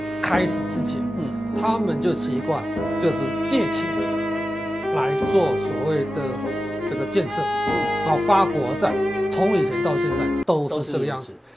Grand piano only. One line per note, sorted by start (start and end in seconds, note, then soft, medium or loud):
0.00 0.30 G#1 soft
0.00 0.30 G#2 soft
0.00 0.32 G#3 medium
0.00 0.33 D#4 soft
0.00 0.35 G4 soft
0.00 0.34 D#5 medium
0.32 2.72 G#1 soft
0.32 2.72 G#2 soft
0.32 1.26 E3 medium
0.32 1.26 G#3 medium
0.32 1.26 D#4 medium
0.32 1.26 B4 medium
1.53 2.47 G#3 medium
1.53 2.48 D#4 soft
1.53 2.48 E4 soft
1.53 2.48 G#4 medium
2.76 5.18 G#1 soft
2.76 5.18 G#2 soft
2.76 3.70 G#3 medium
2.76 3.70 E4 medium
2.76 3.71 B4 medium
2.76 3.70 D#5 medium
3.97 4.92 G#3 medium
3.97 4.93 E4 medium
3.97 4.93 B4 medium
3.97 4.93 D#5 medium
5.20 7.63 G#1 soft
5.20 7.63 G#2 soft
5.20 6.15 G#3 medium
5.20 6.16 D#4 medium
5.20 6.16 G4 medium
5.20 6.16 C5 medium
6.43 7.38 G#3 soft
6.43 7.38 D#4 soft
6.43 7.38 G4 soft
6.43 7.38 C5 medium
7.67 10.07 G#1 soft
7.67 10.07 G#2 soft
7.67 8.60 G#3 medium
7.67 8.61 D#4 medium
7.67 8.62 A#4 medium
7.67 8.61 G5 medium
8.89 9.82 G#3 medium
8.89 9.83 D#4 soft
8.89 9.83 G4 soft
8.89 9.83 C5 medium
10.10 10.43 C#2 medium
10.10 10.43 C#3 medium
10.10 10.43 G#3 medium
10.10 10.43 C#4 medium
10.10 10.43 F4 medium
10.10 10.43 C5 medium